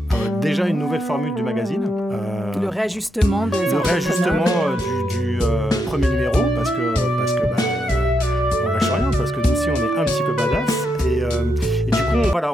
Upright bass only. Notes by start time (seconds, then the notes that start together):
3.22 F#2
3.84 F#3
4.31 F#3
4.78 F#2
5.40 C#2
5.87 C#2
6.34 B1
6.96 B2
7.43 B2
7.89 B1
8.51 F#2
8.98 C#2
9.44 D2
10.07 D3
10.52 D3
10.99 D2
11.62 A1
12.08 D2